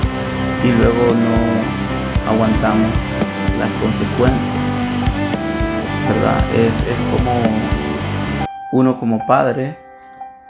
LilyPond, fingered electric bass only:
\new Staff \with { instrumentName = "Fingered electric bass" } { \clef bass \time 4/4 \key c \major \tempo 4 = 113 c,8 c,8 c,8 c,8 g,8 g,8 c,8 c,8 | c,8 c,8 c,8 c,8 g,8 g,8 c,8 fis,,8 | g,,8 g,,8 g,,8 g,,8 d,8 d,8 g,,8 g,,8 | g,,8 g,,8 g,,8 g,,8 d,8 d,8 g,,8 cis,8 | }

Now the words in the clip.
y luego no aguantamos las consecuencias. ¿Verdad? Es, es como uno como padre,